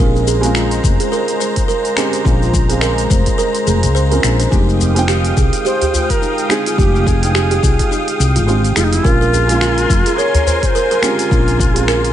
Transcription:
Already playing: felt piano G#3, analog synth pad G#3
0.00 fretless electric bass A#1, felt piano C4 C#4 F4, kalimba A#4, analog synth pad C5 A#5
0.16 shaker
0.27 kalimba G#4, shaker
0.41 felt piano G#3 C4 C#4 F4, open hi-hat, shaker
0.55 kalimba F4, finger snap, shaker
0.71 open hi-hat, shaker
0.84 fretless electric bass F1, kick, shaker
1.00 kalimba G#4, open hi-hat, shaker
1.12 kalimba A#4, shaker
1.28 open hi-hat, shaker
1.40 kalimba C5, shaker
1.56 kick, open hi-hat, shaker
1.68 kalimba A#4, shaker
1.85 open hi-hat, shaker
1.96 felt piano G#3 C4 C#4 G4, kalimba G#4, finger snap, shaker
2.13 open hi-hat, shaker
2.24 fretless electric bass A#1, felt piano G#3 C4 C#4 F4, kalimba F4, kick, shaker
2.43 shaker
2.54 kick, shaker
2.68 felt piano G#3 C4 C#4 F4, kalimba G#4, open hi-hat, shaker
2.81 kalimba A#4, finger snap, shaker
2.98 open hi-hat, shaker
3.10 fretless electric bass F1, kalimba C5, kick, shaker
3.26 kick, open hi-hat, shaker
3.38 kalimba A#4, shaker
3.55 open hi-hat, shaker
3.67 fretless electric bass F1, kalimba G#4, shaker
3.83 fretless electric bass C#2, open hi-hat, shaker
3.95 kalimba C5, shaker
4.11 felt piano G#3 C4 C#4 F4, kalimba A#4, open hi-hat, shaker
4.23 fretless electric bass A#1, finger snap, shaker
4.40 kalimba C5, open hi-hat, shaker
4.51 fretless electric bass F1, felt piano G#3 C4 D#4 G4, kalimba D#4, analog synth pad F5 G5 D#6, kick, shaker
4.69 shaker
4.80 udu, shaker
4.95 felt piano G#3 C4 D#4, kalimba F4, open hi-hat, shaker
4.99 felt piano G5
5.08 kalimba G4, finger snap, shaker
5.25 open hi-hat, shaker
5.37 fretless electric bass C2, kalimba G#4, kick, shaker
5.53 open hi-hat, shaker
5.65 kalimba G4, native american-style wooden flute C5, shaker
5.81 kalimba G4, open hi-hat, udu, shaker
5.94 kalimba F4, udu, shaker
6.10 native american-style wooden flute A#4, kick, open hi-hat, shaker
6.22 kalimba D#4, shaker
6.38 open hi-hat, shaker
6.49 felt piano G#3 C4 D#4 G#4, native american-style wooden flute G#4, finger snap, shaker
6.66 kalimba F4, open hi-hat, shaker
6.77 fretless electric bass F1, felt piano G#3 C4 D#4 G4, kalimba G4, native american-style wooden flute G4, kick, shaker
6.96 shaker
7.06 kalimba G#4, native american-style wooden flute G#4, kick, udu, shaker
7.21 felt piano G#3 C4 D#4 G5, open hi-hat, shaker
7.35 kalimba G4, finger snap, shaker
7.51 kalimba G4, open hi-hat, shaker
7.63 fretless electric bass C2, kalimba F4, kick, shaker
7.79 kick, open hi-hat, shaker
7.91 kalimba D#4, shaker
8.08 open hi-hat, shaker
8.20 fretless electric bass C2, shaker
8.36 fretless electric bass G#1, kalimba F4, open hi-hat, shaker
8.46 felt piano G#3 C4 D#4 F4, kalimba G4, shaker
8.64 open hi-hat, shaker
8.76 fretless electric bass F1, native american-style wooden flute F4, kalimba G#4, finger snap, shaker
8.84 native american-style wooden flute D#4
8.92 native american-style wooden flute E4, open hi-hat, shaker
9.03 fretless electric bass A#1, felt piano G#3 C4 C#4 F4, kalimba A#4, analog synth pad A#4 G#5 C6, kick, shaker
9.08 native american-style wooden flute F4
9.21 kalimba A#4, shaker
9.33 kalimba G#4, udu, shaker
9.47 felt piano G#3 A#3 C#4, open hi-hat, shaker
9.51 felt piano F4
9.61 kalimba F4, finger snap, shaker
9.78 open hi-hat, shaker
9.90 fretless electric bass F1, kick, shaker
10.06 kalimba G#4, open hi-hat, shaker
10.17 kalimba A#4, native american-style wooden flute C#5, shaker
10.34 open hi-hat, udu, shaker
10.46 kalimba C5, udu, shaker
10.62 native american-style wooden flute C#5, kick, open hi-hat, shaker
10.66 native american-style wooden flute C5
10.75 kalimba A#4, shaker
10.91 kalimba A#4, open hi-hat, shaker
11.02 felt piano G#3 C4 C#4 G4, native american-style wooden flute F4, kalimba G#4, finger snap, shaker
11.19 open hi-hat, shaker
11.30 fretless electric bass A#1, felt piano G#3 C4 C#4 F4, kalimba F4, kick, shaker
11.48 open hi-hat, shaker
11.59 kick, udu, shaker
11.74 felt piano G#3 C4 C#4 F4, kalimba G#4, open hi-hat, shaker
11.88 kalimba A#4, finger snap, shaker
12.05 open hi-hat, shaker

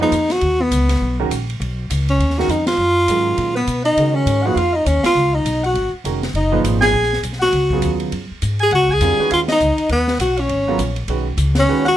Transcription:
Already playing: upright bass F#2
0.01 grand piano F3 A#3 D#4 G#4 B4, tenor saxophone D#4
0.11 upright bass F2, hi-hat pedal, ride
0.30 tenor saxophone F#4, snare, ride
0.41 upright bass D#2, ride
0.62 tenor saxophone B3
0.71 upright bass C#2, hi-hat pedal, ride
0.89 snare, ride
1.01 upright bass B1
1.20 grand piano D#3 G#3 C#4 F#4 A#4
1.30 upright bass A#1, hi-hat pedal, ride
1.50 ride
1.60 upright bass B1, ride
1.90 upright bass C#2, hi-hat pedal, ride
2.08 tenor saxophone C#4, ride
2.19 upright bass D#2, ride
2.30 snare
2.39 grand piano D#3 G#3 C#4 F#4 A#4, tenor saxophone F#4, snare
2.48 upright bass F2, tenor saxophone D#4, hi-hat pedal, ride
2.67 tenor saxophone F4, snare, ride
2.78 upright bass F#2
3.08 upright bass G#2, grand piano D#3 F#3 G#3 C#4 A#4, hi-hat pedal, ride
3.38 upright bass A#2, ride
3.55 tenor saxophone B3, alto saxophone B4
3.67 upright bass B2, hi-hat pedal, ride
3.84 tenor saxophone D#4, alto saxophone D#5, ride
3.97 upright bass C#3, grand piano D#3 G#3 C#4 F#4 A#4, ride
4.13 tenor saxophone C#4, alto saxophone C#5
4.26 upright bass G#2, hi-hat pedal, ride
4.42 grand piano F3 A#3 D#4 G#4 B4, tenor saxophone F#4, alto saxophone F#5
4.55 upright bass F2, tenor saxophone F4, alto saxophone F5, ride
4.73 tenor saxophone D#4, alto saxophone D#5
4.85 upright bass D#2, tenor saxophone C#4, alto saxophone C#5, hi-hat pedal, ride
5.03 tenor saxophone F4, alto saxophone F5, muted upright bass stroke, snare, ride
5.15 upright bass C#2
5.33 tenor saxophone D#4, alto saxophone D#5
5.45 upright bass B1, hi-hat pedal, ride
5.63 tenor saxophone F#4, alto saxophone F#5, ride
5.74 upright bass G#1, ride
5.93 muted upright bass stroke
6.04 upright bass F1, grand piano D#3 G#3 C#4 F#4 A#4, hi-hat pedal, ride
6.23 snare, ride
6.34 upright bass F#1, tenor saxophone D#4, alto saxophone D#5, ride
6.52 grand piano A#2 F3 D#4 G#4 B4
6.64 upright bass G#1, hi-hat pedal, ride
6.81 tenor saxophone G#4, alto saxophone G#5, snare, ride
6.93 upright bass A#1
7.03 snare
7.13 snare
7.23 upright bass B1, hi-hat pedal, ride
7.33 snare
7.39 tenor saxophone F#4, alto saxophone F#5, snare
7.53 upright bass C#2, ride
7.70 grand piano C#3 F#3 B3 F4 G#4, kick
7.82 upright bass D#2, hi-hat pedal, ride
8.00 ride
8.12 upright bass F#2, ride
8.31 muted upright bass stroke
8.42 upright bass G#2, hi-hat pedal, ride
8.59 tenor saxophone G#4, alto saxophone G#5, ride
8.71 upright bass C#2, alto saxophone F#5, ride
8.75 tenor saxophone F#4
8.89 alto saxophone G#5, kick
8.94 tenor saxophone G#4
9.00 upright bass F2, grand piano D3 G3 C4 F4 A#4, hi-hat pedal, ride
9.19 grand piano D#3 G#3 C#4 F#4 B4, muted upright bass stroke
9.31 upright bass D#2, tenor saxophone F4, alto saxophone F5, ride
9.48 tenor saxophone D#4, alto saxophone D#5, snare, ride
9.60 upright bass C#2, hi-hat pedal
9.78 ride
9.89 upright bass D#2, tenor saxophone B3, alto saxophone B4, ride
10.08 snare
10.19 upright bass B1, tenor saxophone F#4, alto saxophone F#5, hi-hat pedal, ride
10.37 tenor saxophone C#4, alto saxophone C#5, ride
10.48 upright bass G#1, ride
10.68 grand piano C#3 F#3 B3 F4 A#4
10.78 upright bass A#1, hi-hat pedal, ride
10.96 ride
11.08 upright bass B1, grand piano D#3 G#3 C#4 F#4 B4, ride
11.37 upright bass C#2, hi-hat pedal, ride
11.55 alto saxophone C#5, snare, ride
11.60 tenor saxophone C#4
11.66 upright bass D#2, grand piano D#3 G#3 C#4 F#4 B4
11.85 tenor saxophone F#4, alto saxophone F#5, snare

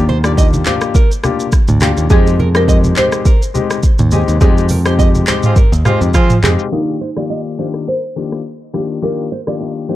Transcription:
Already playing: picked electric bass D#2, marimba D5
0.09 nylon-string guitar C5, high conga
0.24 grand piano A#3 D4 F4 G4, nylon-string guitar D5, cross-stick, shaker
0.37 nylon-string guitar D#5, kick, shaker
0.53 high conga, shaker
0.66 grand piano A#3 D4 F4 G4, nylon-string guitar C5, clap, low conga, shaker
0.81 cross-stick, shaker
0.95 nylon-string guitar A#4, kick, shaker
1.12 shaker
1.24 grand piano A#3 D4 F4 G4, cross-stick, high conga, shaker
1.40 shaker
1.52 kick, cross-stick, shaker
1.68 picked electric bass D2, mid tom, shaker
1.80 grand piano A#3 D4 F4 G4, nylon-string guitar G4, cross-stick, clap, high conga, shaker
1.97 picked electric bass D#2, shaker
2.10 picked electric bass F2, grand piano G#3 C4 D#4 G4, nylon-string guitar G#4, marimba G#4, kick, low conga, shaker
2.27 shaker
2.39 nylon-string guitar A#4, high conga
2.55 grand piano G#3 C4 D#4 G4, marimba A#4, nylon-string guitar C5, cross-stick, shaker
2.68 nylon-string guitar D#5, kick, shaker
2.84 high conga, shaker
2.96 grand piano G#3 C4 D#4 G4, nylon-string guitar C5, marimba C5, clap, low conga, shaker
3.12 cross-stick, shaker
3.25 nylon-string guitar A#4, kick, shaker
3.42 shaker
3.54 grand piano G#3 C4 D#4 G4, high conga, shaker
3.70 cross-stick, shaker
3.83 kick, shaker
3.99 picked electric bass D#2, mid tom, shaker
4.11 grand piano G#3 C4 D#4 G4, nylon-string guitar G#4, high conga, shaker
4.28 picked electric bass D#2, shaker
4.41 picked electric bass F2, grand piano G#3 C4 D#4 G4, nylon-string guitar G#4, kick, low conga, shaker
4.58 shaker
4.69 nylon-string guitar A#4, open hi-hat, high conga, shaker
4.85 grand piano G#3 C4 D#4 G4, nylon-string guitar C5, cross-stick, shaker
4.99 nylon-string guitar D#5, kick, shaker
5.15 high conga, shaker
5.27 grand piano G#3 C4 D#4 G4, nylon-string guitar C5, clap, low conga, shaker
5.43 horn section C4 F4 G#4 C5, mid tom, shaker
5.56 nylon-string guitar A#4, kick, shaker
5.72 picked electric bass D#2, shaker
5.85 grand piano G#3 C4 D#4 G4, horn section C4 F4 G#4 C5, cross-stick, mid tom, high conga, shaker
6.01 picked electric bass F2, shaker
6.14 picked electric bass F3, horn section C4 F4 G#4 C5, kick, cross-stick, high conga, shaker
6.30 mid tom, shaker
6.43 picked electric bass F2, grand piano G#3 C4 D#4 G4, nylon-string guitar G#4, cross-stick, clap, high conga
6.59 shaker
6.72 grand piano D#3 A#3 D4 F4 G4, marimba D#4, nylon-string guitar A#4
7.01 nylon-string guitar C5
7.16 grand piano D#3 A#3 F4 G4 D5, nylon-string guitar D5, cross-stick
7.30 nylon-string guitar D#5
7.58 grand piano D#3 A#3 D4 F4 G4, nylon-string guitar C5
7.74 cross-stick
7.88 nylon-string guitar A#4, marimba C5
8.16 grand piano D#3 A#3 D4 F4 G4
8.32 cross-stick
8.73 grand piano D#3 A#3 D4 F4 G4, nylon-string guitar G4, cross-stick
9.02 grand piano D#3 A#3 D4 F4 G4, nylon-string guitar A#4, marimba A#4, shaker
9.19 shaker
9.32 nylon-string guitar C5
9.47 grand piano D#3 A#3 D4 F4 G4, nylon-string guitar D5, cross-stick
9.61 nylon-string guitar D#5, shaker
9.89 grand piano D#3 A#3 D4 F4 G4, nylon-string guitar C5, shaker

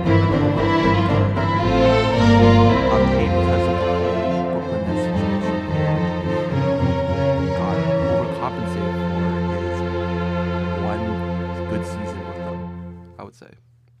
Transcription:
0.04 double bass section G1, cello section E3, viola section C4 A#4, violin section E4 C5
0.31 double bass section G1, cello section D3, viola section C4 A#4, violin section D4 C5
0.56 double bass section G1, cello section E3, viola section C4 A#4, violin section E4 C5
0.83 double bass section G1, viola section C4 A#4, violin section C5
0.96 cello section F3, violin section F4
1.09 double bass section G1, cello section D3, viola section C4 A#4, violin section D4 C5
1.36 double bass section G1, cello section E3, viola section C4 A#4, violin section E4 C5
1.61 double bass section A1, cello section F3, viola section C4 A4, violin section F4 C5
1.87 cello section A3, violin section A4
2.13 double bass section G1, cello section A#3, viola section A#3 A#4, violin section A#4 D5
2.42 cello section F3, violin section F4
2.69 double bass section C2, cello section E3, viola section C4 A#4, violin section E4 C5
2.96 cello section G3, violin section G4
3.22 double bass section F2, cello section F3, viola section C4 A4, violin section F4 C5
3.76 violin section D5
4.04 violin section E5
4.31 cello section D3, violin section F5
4.58 cello section E3, violin section C5
4.86 double bass section F2, cello section F3, viola section D#4, violin section A4 C5
5.14 double bass section F2, cello section G3, viola section D#4, violin section A4 C5
5.41 double bass section F2, cello section A3, viola section D#4, violin section A4 C5
5.68 double bass section F2, cello section D#3, viola section D#4, violin section A4 C5
5.95 double bass section F2, cello section F3, viola section D#4, violin section A4 C5
6.23 double bass section F2, cello section F3, viola section D#4, violin section A4 C5
6.50 double bass section F2, cello section C#3, viola section C#4, violin section A#4 C#5
6.77 double bass section F2, cello section C3, viola section C#4, violin section A#4 C#5
7.07 double bass section F2, cello section C#3, viola section C#4, violin section A#4 C#5
7.35 double bass section F2, viola section C#4, violin section A#4 C#5
7.54 cello section F3
7.67 double bass section F2, cello section E3, viola section C#4, violin section A#4 C#5
7.98 double bass section F2, viola section C#4, violin section A#4 C#5
8.30 double bass section F2, cello section F3, viola section F4, violin section A4 C5

